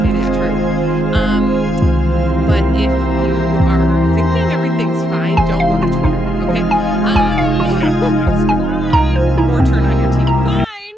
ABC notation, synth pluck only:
X:1
M:4/4
L:1/8
Q:1/4=135
K:Fm
V:1 name="Synth pluck"
z8 | z8 | z8 | a f F E2 F, a2 |
a f F E2 F, a2 | b c =E C2 C, b2 |]